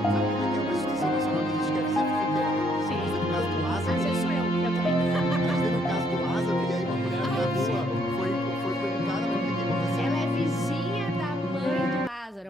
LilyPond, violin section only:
\new Staff \with { instrumentName = "Violin section" } { \time 4/4 \key bes \minor \tempo 4 = 60 << { aes'4 c''4 c''8 bes'8 aes'4 | a'8 a'4. a'8 bes'8 c''4 | des''1 | } \\ { ees'4 c'4 c'4 f'4 | f'4 c'4 c'4 f'4 | f'1 | } >> }